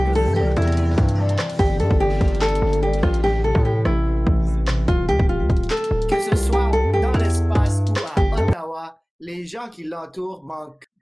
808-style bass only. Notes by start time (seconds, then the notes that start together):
Already playing: C2
0.26 G2
0.41 C2
0.57 E2
0.98 G2
1.59 G1
1.80 G2
1.91 G1
2.21 G1
2.62 G1
3.03 A1
3.55 A2
3.85 A1
4.27 A1
4.88 D1
5.09 D2
5.20 D1
5.40 D2
5.50 D1
5.91 D1
6.32 C2
6.84 G2
6.99 C2
7.14 E2
7.55 G2
8.17 G1
8.37 G2
8.48 G1